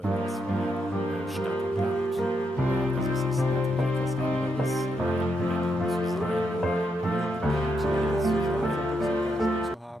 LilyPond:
<<
  \new Staff \with { instrumentName = "Grand piano" } { \time 6/8 \key g \minor \tempo 4. = 49 g,8 f'8 g'8 bes'8 f''8 bes'8 | c,8 ees'8 g'8 c''8 ees''8 c''8 | f,8 c'8 f'8 a'8 c''8 a'8 | d,8 d'8 f'8 a'8 d''8 a'8 | }
  \new Staff \with { instrumentName = "Harp" } { \time 6/8 \key g \minor g,8 g8 bes'8 g'8 f''8 g'8 | c8 g8 c''8 g'8 g''8 g'8 | f8 f'8 a'8 f''8 c'''8 f''8 | d8 a8 d''8 a'8 f''8 a'8 | }
  \new Staff \with { instrumentName = "Alto flute" } { \time 6/8 \key g \minor d'4. g'4. | f'4. ees'4. | f'4. a'4 r8 | g'4. f'4. | }
  \new Staff \with { instrumentName = "Viola section" } { \clef bass \time 6/8 \key g \minor <f bes>8 <f bes>8 <f bes>8 <f bes>8 <f bes>8 <f bes>8 | <g c'>8 <g c'>8 <g c'>8 <g c'>8 <g c'>8 <g c'>8 | <f a>8 <f a>8 <f a>8 <f a>8 <f a>8 <f a>8 | <f a>8 <f a>8 <f a>8 <f a>8 <f a>8 <f a>8 | }
  \new Staff \with { instrumentName = "Cello section" } { \clef bass \time 6/8 \key g \minor g,8 g,8 g,8 g,8 g,8 g,8 | c8 c8 c8 c8 c8 c8 | f,8 f,8 f,8 f,8 f,8 f,8 | d,8 d,8 d,8 d,8 d,8 d,8 | }
>>